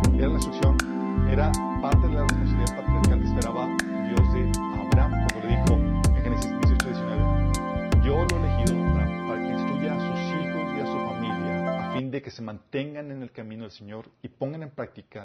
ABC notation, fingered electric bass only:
X:1
M:4/4
L:1/16
Q:"Swing 16ths" 1/4=80
K:Gmix
V:1 name="Fingered electric bass" clef=bass
A,,,2 z4 F,,,2 z2 G,,,2 A,,,2 z C,, | z6 G,,,2 z2 A,,,2 z B,,, z2 | z6 G,,,2 z2 E,,,2 F,,,2 z D,, | z16 |]